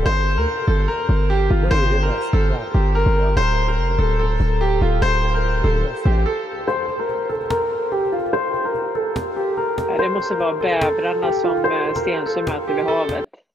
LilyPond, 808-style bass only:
\new Staff \with { instrumentName = "808-style bass" } { \clef bass \time 4/4 \key g \minor \tempo 4 = 145 g,,8. d,16 r8 g,,8 r8 g,,4 g,,8 | g,,4 r8 g,,8 r8 g,,8. g,,8. | d,,4 f,,8 d,,4 d,,4 d,,8 | d,,4. d,,8 r8 a,,8 r4 |
r1 | r1 | r1 | r1 | }